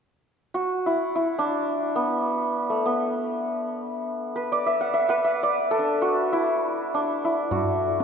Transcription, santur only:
0.54 3.81 F#4 medium
0.86 1.15 E4 medium
1.15 4.63 E4 medium
1.39 5.12 D4 medium
1.96 2.85 B3 medium
2.70 7.13 A3 medium
2.86 7.02 B3 medium
4.36 5.09 B4 medium
4.52 5.43 D5 medium
4.66 4.93 E5 medium
4.81 5.08 F#5 medium
4.94 5.24 E5 medium
5.09 7.84 B4 medium
5.09 7.24 F#5 medium
5.24 7.54 E5 medium
5.43 7.89 D5 medium
5.71 8.04 A4 medium
5.79 6.94 D4 medium
6.02 7.51 F#4 medium
6.33 7.24 E4 medium
6.94 8.04 D4 medium
7.25 8.04 E4 medium
7.52 8.04 F#4 medium

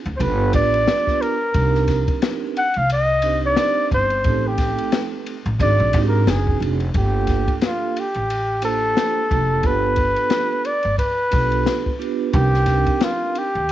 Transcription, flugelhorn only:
0.17 0.23 C5 medium
0.21 0.54 B4 loud
0.55 1.23 D5 loud
1.22 2.23 A#4 loud
2.58 2.79 F#5 loud
2.78 2.91 F5 loud
2.92 3.41 D#5 loud
3.46 3.89 D5 loud
3.94 4.49 C5 loud
4.48 5.14 G4 medium
5.62 6.03 D5 loud
6.08 6.32 A#4 medium
6.30 6.62 G#4 medium
6.98 7.59 G4 medium
7.66 8.01 F4 medium
8.00 8.64 G4 medium
8.65 9.68 A4 loud
9.66 10.67 B4 loud
10.66 10.99 D5 medium
10.99 11.96 B4 loud
12.34 13.05 G4 medium
13.04 13.40 F4 medium
13.38 13.72 G4 medium

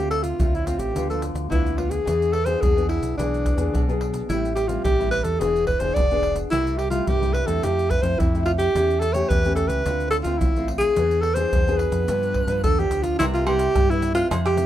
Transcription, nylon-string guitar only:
0.00 0.38 D3 medium
0.00 0.36 A3 medium
0.00 0.36 C4 medium
0.00 0.36 F4 medium
0.40 0.93 A2 soft
0.40 0.63 A3 soft
0.40 0.64 C4 medium
0.40 0.64 F4 soft
0.66 0.93 A3 medium
0.66 0.93 C4 medium
0.66 0.94 F4 medium
0.95 1.48 D3 soft
0.95 1.05 F3 soft
0.95 1.06 B3 soft
0.95 1.06 F4 medium
1.11 1.48 F3 medium
1.11 1.47 B3 soft
1.11 1.48 F4 soft
1.50 2.03 D3 medium
1.50 1.67 F3 soft
1.50 1.67 B3 soft
1.50 1.68 F4 medium
1.76 1.96 F3 soft
1.76 1.96 B3 soft
1.76 1.96 F4 soft
2.05 2.59 E3 medium
2.05 2.32 B3 medium
2.05 2.33 D4 soft
2.05 2.33 G#4 medium
2.46 2.71 B3 medium
2.46 2.71 D4 medium
2.46 2.71 G#4 medium
2.61 3.15 B2 medium
2.76 3.14 B3 medium
2.76 3.14 D4 medium
2.76 3.14 G#4 medium
3.18 3.71 E3 soft
3.18 3.56 B3 medium
3.18 3.56 D4 soft
3.18 3.56 G#4 soft
3.57 3.82 B3 medium
3.57 3.82 D4 medium
3.57 3.82 G#4 medium
3.74 4.27 B2 medium
3.88 4.25 B3 medium
3.88 4.26 D4 medium
3.88 4.26 G#4 soft
4.29 4.82 A2 medium
4.29 4.67 G3 medium
4.29 4.67 C4 medium
4.29 4.67 E4 medium
4.68 4.93 G3 medium
4.68 4.93 C4 medium
4.68 4.94 E4 medium
4.84 5.38 E3 soft
4.99 5.37 G3 medium
4.99 5.37 C4 soft
4.99 5.37 E4 medium
5.40 5.93 E3 soft
5.40 5.66 B3 soft
5.40 5.67 D4 medium
5.40 5.67 G#4 medium
5.80 6.04 B3 medium
5.80 6.05 D4 soft
5.80 6.05 G#4 medium
5.96 6.49 B2 medium
6.11 6.48 B3 medium
6.11 6.48 D4 medium
6.11 6.48 G#4 medium
6.51 7.05 C3 medium
6.51 6.78 G3 medium
6.51 6.78 A3 medium
6.51 6.78 E4 medium
6.91 7.16 G3 medium
6.91 7.16 A3 medium
6.91 7.16 E4 medium
7.07 7.60 G2 medium
7.21 7.45 G3 medium
7.21 7.45 A3 medium
7.21 7.46 E4 medium
7.46 7.99 A3 medium
7.46 8.00 C4 medium
7.46 8.00 E4 medium
7.63 8.16 F3 soft
8.02 8.27 A3 medium
8.02 8.27 C4 medium
8.02 8.27 E4 medium
8.20 8.72 C3 medium
8.35 8.71 A3 medium
8.35 8.71 C4 medium
8.35 8.71 E4 medium
8.75 9.28 E3 medium
8.75 9.01 A3 medium
8.75 9.01 C#4 medium
8.75 9.01 G4 medium
9.15 9.39 A3 medium
9.15 9.39 C#4 medium
9.15 9.39 G4 medium
9.30 9.83 E3 medium
9.45 9.82 A3 medium
9.45 9.82 C#4 medium
9.45 9.82 G4 medium
9.85 10.39 D3 soft
9.85 10.23 A3 soft
9.85 10.23 C4 soft
9.85 10.23 F4 medium
10.25 10.50 A3 medium
10.25 10.50 C4 medium
10.25 10.50 F4 medium
10.41 10.94 A2 medium
10.57 10.94 A3 medium
10.57 10.94 C4 medium
10.57 10.94 F4 medium
10.97 11.50 E3 medium
10.97 11.24 B3 medium
10.97 11.24 D4 medium
10.97 11.24 G#4 medium
11.36 11.61 B3 medium
11.36 11.61 D4 medium
11.36 11.61 G#4 medium
11.54 12.06 B2 medium
11.68 12.04 B3 medium
11.68 12.05 D4 medium
11.68 12.05 G#4 medium
12.08 12.61 G2 soft
12.08 12.46 F3 medium
12.08 12.46 B3 medium
12.08 12.46 D4 medium
12.47 12.72 F3 soft
12.47 12.72 B3 medium
12.47 12.72 D4 medium
12.63 13.17 D3 medium
12.79 13.16 F3 medium
12.79 13.16 B3 medium
12.79 13.16 D4 medium
13.20 13.73 C3 medium
13.20 13.36 G3 medium
13.20 13.36 B3 medium
13.20 13.37 E4 medium
13.46 13.84 G3 medium
13.46 13.84 B3 medium
13.46 13.84 E4 medium
13.76 14.28 G2 medium
13.90 14.13 G3 medium
13.90 14.13 B3 medium
13.90 14.13 E4 medium
14.14 14.53 A3 medium
14.14 14.53 C4 medium
14.14 14.53 E4 medium
14.30 14.65 F3 medium
14.56 14.65 A3 medium
14.56 14.65 C4 medium
14.56 14.65 E4 medium

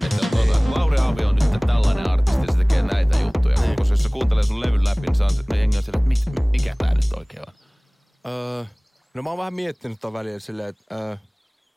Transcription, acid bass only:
0.01 0.04 A#1 medium
0.11 0.17 G#2 loud
0.22 0.28 A#3 medium
0.33 0.42 A2 medium
0.66 0.71 C4 medium
0.76 0.80 C4 loud
0.87 0.93 D3 medium
1.19 1.32 G2 loud
1.30 1.36 C3 loud
1.41 1.47 D#3 loud
1.52 1.57 A2 loud
1.62 1.72 A2 loud
1.74 1.79 A2 loud
1.84 1.90 A2 loud
1.95 2.03 G3 medium

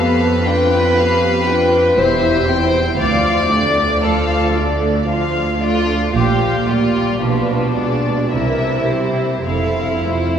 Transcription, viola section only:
0.00 0.43 B3 medium
0.00 0.44 G4 medium
0.47 0.97 D4 soft
0.47 0.97 F4 soft
0.99 1.49 B3 soft
0.99 1.48 G4 soft
1.49 1.99 D4 soft
1.49 1.99 F4 soft
2.00 2.47 E4 soft
2.00 2.47 G4 soft
2.49 3.00 C4 soft
2.49 3.00 E4 soft
2.99 3.48 F3 soft
2.99 3.48 F4 medium
3.51 4.05 A3 soft
3.51 4.05 D4 soft
4.04 4.58 F3 soft
4.04 4.57 F4 soft
4.57 5.09 A3 medium
4.57 5.10 D4 soft
5.09 5.58 F3 soft
5.09 5.59 F4 soft
5.63 6.16 A3 soft
5.63 6.16 D4 soft
6.15 6.65 F3 soft
6.15 6.65 F4 soft
6.70 7.24 G3 soft
6.70 7.24 G4 soft
7.24 7.74 F3 soft
7.24 7.74 F4 soft
7.78 8.33 G#3 soft
7.78 8.34 D4 soft
8.34 8.86 E3 soft
8.34 8.86 A#4 soft
8.89 9.48 G3 soft
8.89 9.48 G4 soft
9.46 10.03 C4 soft
9.46 10.02 A4 soft
10.06 10.38 A3 soft
10.06 10.38 F4 soft

